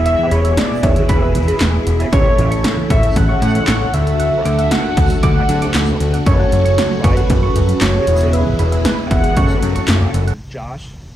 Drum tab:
HH |x-xxx-xxx-xxx-xx|x-xxx-xxx-xxx-xx|x-xxx-xxx-xxx-xx|x-xxx-xxx-xxx-xx|
CP |------------x---|------------x---|------------x---|------------x---|
SD |----o-------o---|----o-------o---|----o-------o---|----o-------o---|
BD |------o-o-------|o-----o-o-------|------o-o-------|o-----o-o-------|

HH |x-xxx-xxx-xxx-xx|
CP |------------x---|
SD |----o-------o---|
BD |------o-o-------|